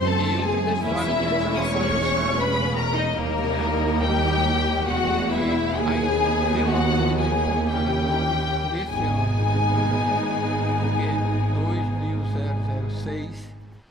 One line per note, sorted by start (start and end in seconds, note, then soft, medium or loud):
0.00 0.77 F#1 loud
0.00 0.78 F#2 loud
0.00 0.78 G#3 medium
0.00 0.77 C4 loud
0.06 0.43 A4 loud
0.06 0.44 A5 loud
0.43 0.81 G#4 loud
0.43 0.81 G#5 loud
0.81 3.11 E1 loud
0.81 3.11 E2 loud
0.81 3.11 G#3 loud
0.81 3.11 C#4 loud
0.81 1.63 E4 loud
0.81 1.57 E5 loud
1.55 1.64 D#6 loud
1.64 2.40 C#5 loud
1.64 2.40 C#6 loud
2.40 2.77 B4 loud
2.40 2.77 B5 loud
2.76 2.96 A#4 loud
2.76 2.95 A#5 loud
2.96 3.15 D#4 loud
2.96 3.16 D#5 loud
3.15 4.84 D#2 loud
3.15 4.83 G3 loud
3.15 4.01 A#3 loud
3.15 4.83 D#4 loud
3.15 4.02 A#4 loud
4.02 4.88 G4 loud
4.02 4.87 G5 loud
4.87 5.75 E1 loud
4.87 5.75 E2 loud
4.87 5.71 G#3 medium
4.87 5.71 B3 medium
4.87 5.31 F#4 loud
4.87 5.30 F#5 loud
5.31 5.75 E4 loud
5.31 5.75 E5 loud
5.75 8.54 D#2 loud
5.75 7.66 B3 loud
5.75 7.66 D#4 medium
5.75 6.67 G#4 loud
5.75 6.68 G#5 loud
6.67 7.17 F#4 loud
6.67 7.18 F#5 loud
7.17 7.69 G#4 loud
7.17 7.69 G#5 loud
7.69 8.54 C#4 medium
7.69 8.55 E4 medium
7.69 8.88 G4 medium
7.69 8.86 G5 loud
8.88 13.11 G#1 loud
8.88 13.11 G#2 loud
8.88 13.12 B3 medium
8.88 13.12 D#4 medium
8.88 13.11 G#4 medium
8.88 13.12 G#5 loud